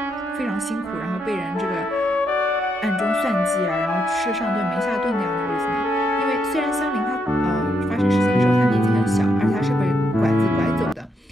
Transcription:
Already playing: C#4
0.12 D4
0.84 A3
1.20 C#4
1.55 E4 A4
1.91 C#5
2.27 F#4 D5
2.62 F#5
2.99 D4 E5
3.34 D5
3.70 E4 E5
3.88 G#5
4.41 B3 E5
4.77 B4
5.12 C#4 A4
5.48 G#4
5.85 A4
6.55 D4 F#4
6.92 F#4
7.26 D2 D4 A4
7.63 F#2
7.98 G2 B3 B4
8.35 B2
8.70 A2 G4
9.06 G2
9.42 A2 A4
9.50 G4
9.56 C#3 A4
10.14 A2 C#4 E4
10.50 E2
10.86 D2 D4 F#4

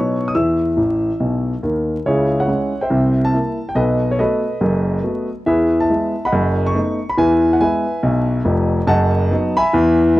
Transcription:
Already playing: B2 F#3 B3 D#4 C#5 C#6
0.28 D#6
0.35 E2 E3 E5 E6
0.77 A1 A2
1.20 B1 B2
1.63 D#2 D#3
2.06 C#2 C#3 E4 G#4 C#5
2.40 C#5 F#5
2.48 G#3 C#4 E4
2.81 C5 E5 G5
2.90 C2 C3
3.25 A5
3.33 A#3 E4
3.69 G5
3.75 B1 B2 A4 B4 D#5
4.11 C#5
4.19 A3 B3 F#4 A4 B4 D#5
4.61 F#1 F#2
5.03 A3 B3 F#4
5.46 E2 E3 G#4 B4 E5
5.80 E5 A5
5.90 G#3 B3 E4
6.25 D#5 F#5 B5
6.32 F#1 F#2
6.66 C#6
6.74 A3 B3 D#4
7.09 B5
7.17 E2 E3 B4 E5 G#5
7.53 F#5
7.60 G#3 B3 E4 B4 E5 G#5
8.03 B1 B2
8.45 F1 F2
8.87 F#1 F#2 D#5 F#5 A5
9.31 F#3 B3 D#4
9.57 E5 G#5 B5
9.73 E2 E3
10.16 G#3 B3

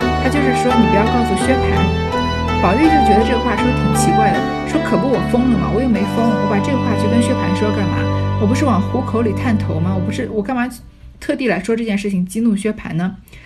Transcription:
0.01 D#2 A3 B3 F#4 F#5
0.34 B3 G4 G5
0.69 D#2 B3 A4 A5
1.04 B3 F#4 F#5
1.39 E1 E2 B3 E4 G4 G5
1.74 B3 A4 A5
2.10 E1 E2 B3 B4 B5
2.46 B3 A4 A5
2.83 D2 B3 G4 G5
3.19 B3 B4 B5
3.57 D2 B3 A4 A5
3.95 B3 G4 G5
4.32 D2 A3 C4 D4 F#4 F#5
4.72 C4 E4 E5
5.13 D2 C4 F#4 F#5
5.54 C4
5.95 G1 G2 D4 B4 B5
6.03 G3
6.10 B3
6.17 D4
6.24 B4

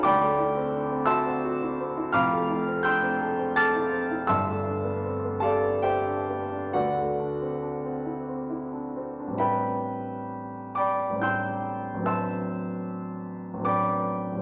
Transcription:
0.03 D2 D5 G5 B5 D6
0.21 A3
0.39 E4
0.56 C4
0.72 D4
0.90 C4
1.06 F#4 E5 A5 C6 E6
1.26 C4
1.45 F#4
1.62 E4
1.80 C4
1.98 E4
2.12 F1 F2 F5 B5 D6 F6
2.33 A3
2.50 E4
2.67 C4
2.83 D4 G5 C6 E6 G6
3.02 C4
3.21 A4
3.39 C4
3.56 A4 A5 D6 F6 A6
3.75 E4
3.92 C4
4.11 E4
4.27 G1 G2 E5 A5 C6 E6
4.47 A3
4.66 D4
4.84 B3
5.05 C4
5.24 B3
5.40 G4 A4 D5 F5 A5
5.63 B3
5.82 G4 C5 E5 G5
6.06 D4
6.29 B3
6.51 D4
6.73 D2 F#4 B4 D5 F#5
6.97 A3
7.20 D4
7.41 C4
7.63 D4
7.84 C4
8.06 E4
8.29 C4
8.50 E4
8.73 D4
8.96 C4
9.20 D4
9.27 A1 G3
9.32 C4 D4
9.37 E4 B4 E5 G5 B5
10.75 D5 G5 B5 D6
11.10 A1 G3
11.15 C4 D4
11.20 E4 G5 C6 E6 G6
11.94 A1 F#3
11.99 C4 D4
12.04 B4 E5 A5 C6 E6
13.53 A1 F#3
13.59 C4 D4
13.64 B4 D5 G5 B5 D6
14.32 A1 G3
14.38 C4

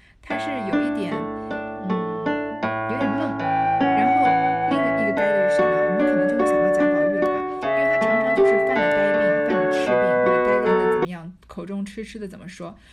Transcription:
0.30 A2
0.73 D4
1.11 A3
1.50 D4
1.90 A3
2.26 D4
2.63 A2
3.01 C#4
3.39 E3 G5
3.80 C#4 F#5
4.25 E3
4.71 C#4 E5
5.17 D3 D5
5.59 F#4
5.99 D4 C#5
6.39 F#4 D5
6.80 D4
7.22 F#4
7.62 C#3 E5
8.01 A3
8.37 A3 G4 E5
8.75 D3 D5
9.14 A3
9.50 A3 F#4 C#5
9.86 B2 B4
10.26 F#4
10.65 F#3 A4

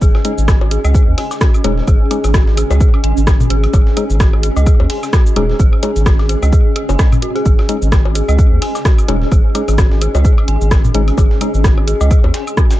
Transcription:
Already playing: C#4 G#4 D#5 G#5
0.01 G#1 G#4, kick, cabasa, shaker
0.15 snare, high bongo, low woodblock
0.25 G#3 C#4 D#4 G#4, closed hi-hat, cabasa, shaker
0.38 G#1, cabasa
0.48 F#4, kick, cross-stick, snare, cowbell, cabasa, low woodblock, shaker
0.61 high bongo
0.71 G#4, closed hi-hat, cabasa, shaker
0.84 C#2 D#5, cabasa, low woodblock
0.94 G#4, kick, cabasa, shaker
1.08 D#2
1.18 G#5, closed hi-hat, open hi-hat, high bongo, low woodblock
1.31 snare, cowbell, cabasa
1.41 F#4, kick, cross-stick, snare, cabasa, shaker
1.54 cabasa, low woodblock
1.64 D#1 G#3 C#4 D#4 G#4, closed hi-hat, high bongo, shaker
1.78 snare
1.87 G#1 G#4, kick, cabasa, low woodblock, shaker
2.11 G#3 C#4 D#4 G#4, closed hi-hat, cowbell, cabasa, shaker
2.24 G#1, closed hi-hat, high bongo, cabasa, low woodblock
2.34 F#4, kick, cross-stick, snare, cabasa, shaker
2.47 snare
2.57 G#4, closed hi-hat, cabasa, low woodblock, shaker
2.71 C#2 D#5, high bongo, cabasa
2.80 G#4, kick, cabasa, shaker
2.94 cowbell, low woodblock
3.04 G#1 G#5, closed hi-hat, shaker
3.17 G#1, cabasa
3.27 F#4, kick, cross-stick, snare, high bongo, cabasa, low woodblock, shaker
3.40 mid tom, cabasa
3.50 G#1 G#4, closed hi-hat, shaker
3.64 closed hi-hat, low woodblock
3.73 G#1 G#4, kick, cowbell, high bongo, cabasa, shaker
3.87 snare
3.97 G#3 C#4 D#4 G#4, closed hi-hat, cabasa, low woodblock, shaker
4.10 G#1, cabasa
4.20 F#4, kick, cross-stick, snare, cabasa, shaker
4.33 high bongo, low woodblock
4.43 G#4, closed hi-hat, cabasa, shaker
4.57 C#2 D#5, cowbell, cabasa
4.66 G#4, kick, cabasa, low woodblock, shaker
4.80 D#2, high bongo
4.90 G#5, closed hi-hat, open hi-hat
5.03 snare, cabasa, low woodblock
5.13 F#4, kick, cross-stick, snare, cabasa, shaker
5.26 cabasa
5.36 D#1 G#3 C#4 D#4 G#4, closed hi-hat, cowbell, high bongo, low woodblock, shaker
5.50 snare
5.59 G#1 G#4, kick, cabasa, shaker
5.73 low woodblock
5.83 G#3 C#4 D#4 G#4, closed hi-hat, high bongo, cabasa, shaker
5.96 G#1, closed hi-hat, cabasa
6.06 F#4, kick, cross-stick, snare, cabasa, low woodblock, shaker
6.19 snare, cowbell
6.29 G#4, closed hi-hat, cabasa, shaker
6.43 C#2 D#5, high bongo, cabasa, low woodblock
6.52 G#4, kick, cabasa, shaker
6.76 G#4, closed hi-hat, low woodblock, shaker
6.89 F#1 G#5, high bongo, cabasa
6.99 D#5, kick, cross-stick, snare, cowbell, cabasa, shaker
7.12 mid tom, cabasa, low woodblock
7.22 F#4, closed hi-hat, shaker
7.35 G#4, closed hi-hat
7.45 G#1 G#4, kick, cabasa, shaker
7.59 snare, high bongo, low woodblock
7.69 G#3 C#4 D#4 G#4, closed hi-hat, cabasa, shaker
7.82 G#1, cabasa
7.92 F#4, kick, cross-stick, snare, cowbell, cabasa, low woodblock, shaker
8.05 high bongo
8.15 G#4, closed hi-hat, cabasa, shaker
8.28 C#2 D#5, cabasa, low woodblock
8.38 G#4, kick, cabasa, shaker
8.52 D#2
8.62 G#5, closed hi-hat, open hi-hat, high bongo, low woodblock
8.75 snare, cowbell, cabasa
8.85 F#4, kick, cross-stick, snare, cabasa, shaker
8.98 cabasa, low woodblock
9.08 D#1 G#3 C#4 D#4 G#4, closed hi-hat, high bongo, shaker
9.22 snare
9.32 G#1 G#4, kick, cabasa, low woodblock, shaker
9.55 G#3 C#4 D#4 G#4, closed hi-hat, cowbell, cabasa, shaker
9.68 G#1, closed hi-hat, high bongo, cabasa, low woodblock
9.78 F#4, kick, cross-stick, snare, cabasa, shaker
9.91 snare
10.01 G#4, closed hi-hat, cabasa, low woodblock, shaker
10.15 C#2 D#5, high bongo, cabasa
10.25 G#4, kick, cabasa, shaker
10.38 cowbell, low woodblock
10.48 G#1 G#5, closed hi-hat, shaker
10.61 G#1, cabasa
10.71 F#4, kick, cross-stick, snare, high bongo, cabasa, low woodblock, shaker
10.85 mid tom, cabasa
10.94 G#1 G#3 C#4 D#4 G#4, closed hi-hat, shaker
11.08 closed hi-hat, low woodblock
11.18 G#1 G#4, kick, cowbell, high bongo, cabasa, shaker
11.31 snare
11.41 G#3 C#4 D#4 G#4, closed hi-hat, cabasa, low woodblock, shaker
11.54 G#1, cabasa
11.64 F#4, kick, cross-stick, snare, cabasa, shaker
11.78 high bongo, low woodblock
11.87 G#4, closed hi-hat, cabasa, shaker
12.01 C#2 D#5, cowbell, cabasa
12.11 G#4, kick, cabasa, low woodblock, shaker
12.24 D#2, high bongo
12.34 G#5, snare, closed hi-hat, shaker
12.47 cabasa, low woodblock
12.57 F#4, kick, cross-stick, cabasa, shaker
12.71 snare, cabasa, shaker

